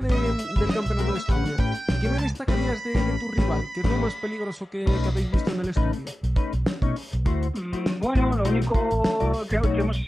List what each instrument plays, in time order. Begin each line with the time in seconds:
0.09 fingered electric bass A1, clean electric guitar A3 C#4 G4 B4, lead electric guitar E5, kick, closed hi-hat
0.26 closed hi-hat
0.39 muted clean electric guitar stroke, closed hi-hat
0.56 fingered electric bass G1, clean electric guitar A3 C#4 G4 B4, kick, closed hi-hat
0.69 lead electric guitar E5, muted fingered electric bass stroke, snare
0.85 fingered electric bass B1, muted clean electric guitar stroke, closed hi-hat
0.98 clean electric guitar A3 C#4 G4 B4, closed hi-hat
1.16 muted clean electric guitar stroke, closed hi-hat
1.28 fingered electric bass A1, clean electric guitar A3 C#4 G4 B4, lead electric guitar F#5, kick, closed hi-hat
1.45 muted clean electric guitar stroke, snare, closed hi-hat
1.58 fingered electric bass A2, clean electric guitar A3 C#4 G4 B4, lead electric guitar G5, kick, closed hi-hat
1.74 muted clean electric guitar stroke, closed hi-hat
1.88 fingered electric bass B1, muted clean electric guitar stroke, snare
2.05 clean electric guitar A3 C#4 G4 C#5, closed hi-hat
2.17 fingered electric bass C#2, lead electric guitar A5, muted clean electric guitar stroke, closed hi-hat
2.35 muted clean electric guitar stroke, closed hi-hat
2.48 fingered electric bass A1, clean electric guitar A3 C#4 G4 B4, lead electric guitar B5, kick, snare, crash
2.94 fingered electric bass A1, clean electric guitar A3 C#4 G4 B4, kick, snare
3.37 fingered electric bass A1, clean electric guitar A3 C#4 G4 B4, kick, snare
3.84 fingered electric bass A1, clean electric guitar A3 C#4 G4 B4, kick, snare, crash
4.86 fingered electric bass B1, clean electric guitar A3 C#4 D#4 B4, kick, crash
5.04 closed hi-hat
5.17 muted clean electric guitar stroke, closed hi-hat
5.33 clean electric guitar A3 C#4 D#4 B4, kick, closed hi-hat
5.47 snare
5.63 muted clean electric guitar stroke, muted fingered electric bass stroke, closed hi-hat
5.76 fingered electric bass A1, clean electric guitar A3 C#4 D#4 B4, kick, closed hi-hat
5.92 muted clean electric guitar stroke, closed hi-hat
6.05 muted clean electric guitar stroke, closed hi-hat
6.23 fingered electric bass B1, closed hi-hat
6.36 clean electric guitar A3 C#4 D#4 B4, kick, closed hi-hat
6.53 fingered electric bass B1, muted clean electric guitar stroke, closed hi-hat
6.66 muted clean electric guitar stroke, snare
6.82 fingered electric bass B2, clean electric guitar A3 C#4 D#4 C#5, kick, closed hi-hat
6.96 muted clean electric guitar stroke, open hi-hat
7.13 fingered electric bass B1, muted clean electric guitar stroke, closed hi-hat
7.25 fingered electric bass D2, clean electric guitar A3 E4 F#4 C5, kick, closed hi-hat
7.43 closed hi-hat
7.55 muted clean electric guitar stroke, closed hi-hat
7.72 clean electric guitar A3 E4 F#4 C5, muted fingered electric bass stroke, closed hi-hat
7.86 snare
8.02 muted clean electric guitar stroke, muted fingered electric bass stroke, closed hi-hat
8.15 fingered electric bass A1, clean electric guitar A3 E4 F#4 C5, kick, closed hi-hat
8.32 muted clean electric guitar stroke, closed hi-hat
8.44 fingered electric bass B1, clean electric guitar A3 E4 F#4 C5, closed hi-hat
8.61 muted clean electric guitar stroke, snare, closed hi-hat
8.74 clean electric guitar A3 E4 F#4 C5, kick, closed hi-hat
8.91 fingered electric bass A1, muted clean electric guitar stroke, closed hi-hat
9.04 muted clean electric guitar stroke, snare
9.20 fingered electric bass C2, clean electric guitar A3 E4 F#4 D5, closed hi-hat
9.33 muted clean electric guitar stroke, open hi-hat
9.50 fingered electric bass A1, muted clean electric guitar stroke, closed hi-hat
9.63 fingered electric bass B1, clean electric guitar A3 D#4 F#4 C#5, kick, closed hi-hat
9.80 closed hi-hat
9.93 muted clean electric guitar stroke, closed hi-hat